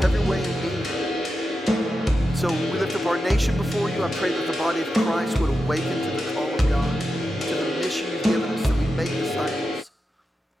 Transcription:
\new DrumStaff \with { instrumentName = "Drums" } \drummode { \time 4/4 \tempo 4 = 73 <bd cymr>16 sn16 cymr8 cymr8 cymr8 <cymr sn>8 <bd cymr>8 cymr8 cymr8 | <bd cymr>8 cymr8 cymr8 cymr8 <cymr sn>8 <bd cymr>8 cymr8 cymr8 | <bd cymr>16 sn16 cymr8 cymr8 cymr8 <cymr sn>8 <bd cymr>8 cymr8 cymr8 | }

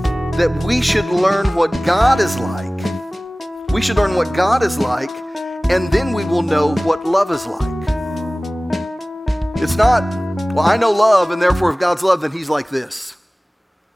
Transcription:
<<
  \new Staff \with { instrumentName = "Tine electric piano" } { \time 7/8 \key e \major \tempo 4 = 107 fis'8 e'4 e'8 fis'8 gis'8 e'8 | e'4 cis'8 e'8 fis'8 e'8 fis'8 | dis'4 b8 dis'8 e'8 dis'8 e'8 | e'4 cis'8 e'8 fis'8 e'8 fis'8 |
dis'4 b8 dis'8 e'8 dis'8 e'8 | e'4 cis'8 e'8 fis'8 e'8 fis'8 | }
  \new Staff \with { instrumentName = "Tine electric piano" } { \time 7/8 \key e \major <e dis' gis'>2.~ <e dis' gis'>8 | r2. r8 | r2. r8 | r2. r8 |
r2. r8 | r2. r8 | }
  \new Staff \with { instrumentName = "Fretless electric bass" } { \clef bass \time 7/8 \key e \major e,,2 r4 e,8 | fis,2 r4 fis,8 | e,2 r4 eis,8 | fis,2 r4 dis,8 |
e,2 r4 e,8 | fis,2 r4 fis,8 | }
  \new DrumStaff \with { instrumentName = "Drums" } \drummode { \time 7/8 <hh bd>8 <hh sn>8 hh8 sn8 sn16 sn16 <bd sn>8 sn16 sn16 | <cymc bd>8 hh8 hh8 <hh sn>8 <hh sn>8 hh8 <hh bd>8 | <hh bd>8 hh8 hh8 <hh sn>8 hh8 hh8 <hh bd>8 | <hh bd>8 <hh sn>8 hh8 <hh sn>8 hh8 hh8 <hh bd>8 |
<hh bd>8 hh8 hh8 <hh sn>8 hh8 <bd sn>16 bd16 sn16 tomfh16 | <hh bd>8 hh8 hh8 <hh sn>8 hh8 hh8 <hh bd>8 | }
>>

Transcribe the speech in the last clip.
that we should learn what God is like. We should learn what God is like, and then we will know what love is like. It's not, well, I know love, and therefore, if God's love, then He's like this.